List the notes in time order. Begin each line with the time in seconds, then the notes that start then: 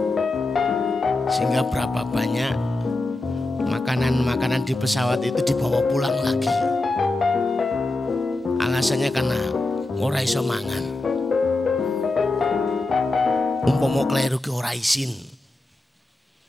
Already playing: F3 G3 G#3 D#4 G#4 C5
0.17 D#5
0.33 C2
0.56 G#4 F5
0.68 F3 G3 G#3 D#4
1.03 C2 C3 D#5 F#5
1.27 D#5 F#5
1.40 A#3 C4 D#4
1.77 B1
2.12 A3 B3 C#4 D#4
2.50 A#1
2.85 G#3 A#3 C#4
3.22 F1
3.59 G#3 A#3 C#4
3.96 D#2
4.33 F#3 C#4 D#4
4.73 G#2
5.09 G#3 C4 F#4 C#5
5.35 F4 C5
5.47 C#2
5.73 C5
5.84 C4 C#4 F4
6.09 D#5
6.22 G#1 C3
6.47 F5
6.61 C4 C#4 F4
6.83 G#5
6.96 G2 G5
7.01 A#4
7.21 F5
7.34 G3 A#3 F4
7.59 A#4 E5
7.71 C2
8.07 A#3 C4 E4
8.45 F2 F3
8.82 G#3 D#4 F4 G4
9.17 D2 F#3
9.53 A#3 C4 D4 F#4
9.89 G2
10.26 G3 A#3 F4
10.63 C2
11.03 A#3 C4 C#4 E4 C#5
11.31 G#4 C5
11.42 F2
11.66 C5
11.78 F3 G3 G#3 D#4
12.03 D#5
12.15 C2 C3 G#4 D#5
12.41 G#4 F5
12.51 F3 G3 G#3 D#4
12.89 C2 D#5 F#5
13.13 D#5 F#5
13.25 A#3 C4 D#4
13.62 B1 D#3
13.98 A3 B3 C#4 D#4